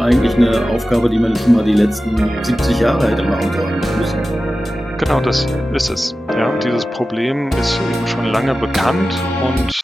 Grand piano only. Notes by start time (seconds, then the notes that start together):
Already playing: G#3 D#4 F4 C5
0.11 A#3 F4 F#4 C5
0.19 C#5
1.35 A#3 F4 F#4 C#5
2.59 C#3 A#3 F4 G#4 C#5
3.82 A#3 F4 G#4 C#5
5.05 C3 A#3 E4 G4 C5
6.28 A3 D#4 F4 C5
7.51 A#2 C#4 F4 A#4
8.75 C#4 F4 A4
8.83 A#4